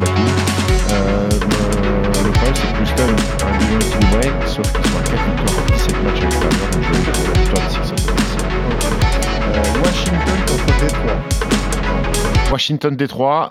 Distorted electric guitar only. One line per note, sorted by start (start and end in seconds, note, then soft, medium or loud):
0.16 0.24 F#4 medium
0.16 0.24 C#5 medium
0.16 0.24 F#5 medium
0.47 0.55 F#4 medium
0.47 0.55 C#5 medium
0.47 0.55 F#5 loud
0.68 0.76 F#4 medium
0.68 0.76 C#5 medium
0.68 0.76 F#5 medium
0.89 0.97 F#4 medium
0.89 0.97 C#5 medium
0.89 0.97 F#5 loud
2.35 2.47 F#4 medium
2.35 2.47 C#5 medium
2.35 2.47 F#5 medium
2.56 2.68 F#4 medium
2.56 2.68 C#5 medium
2.56 2.68 F#5 medium
4.01 4.09 F#4 medium
4.01 4.09 C#5 medium
4.01 4.09 F#5 medium
7.35 7.43 F#4 medium
7.35 7.43 C#5 medium
7.35 7.43 F#5 medium
7.56 7.64 F#4 medium
7.56 7.64 C#5 medium
7.56 7.64 F#5 loud
9.01 9.14 F#4 medium
9.01 9.14 C#5 medium
9.01 9.14 F#5 medium
9.22 9.35 F#4 medium
9.22 9.35 C#5 medium
9.22 9.35 F#5 medium
10.68 10.76 F#4 medium
10.68 10.76 C#5 medium
10.68 10.76 F#5 medium
12.35 12.47 F#4 medium
12.35 12.47 C#5 medium
12.35 12.47 F#5 medium